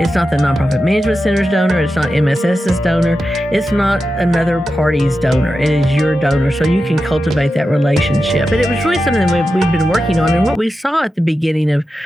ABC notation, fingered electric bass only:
X:1
M:4/4
L:1/16
Q:"Swing 16ths" 1/4=91
K:Gm
V:1 name="Fingered electric bass" clef=bass
E,,6 D,,3 z E,,4 z2 | B,,,6 C,,6 D,,2 B,,,2 | C,,6 C,,2 z C, C,, E,, z4 | G,,,2 G,,,4 F,,,3 z G,,,2 B,,,2 D,,2 |]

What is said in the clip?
It's not the nonprofit management center's donor. It's not MSS's donor. It's not another party's donor. It is your donor. So you can cultivate that relationship. But it was really something that we, had been working on. And what we saw at the beginning of,